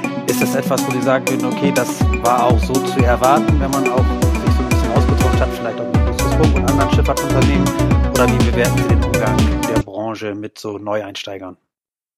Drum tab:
HH |x-oxx-oxx-oxx-ox|x-oxx-oxx-oxx-ox|x-oxx-oxx-ox----|x-oxx-oxx-oxx-ox|
CL |x--x---x--x---x-|-x---x--x---x--x|---x--x---x-----|--x--x---x--x---|
SD |----------------|----------------|----------------|----o-------o---|
T2 |--oo------------|--oo----------o-|--oo------------|------o-o-------|
BD |----------------|o---o---o---o---|o-o-o-o-oooo----|o---o---o---o---|

HH |x-oox-oxx-oxo-ox|
CL |x--x---x--x---x-|
SD |----o-------o---|
T2 |------o---o-----|
BD |o---o---o---o---|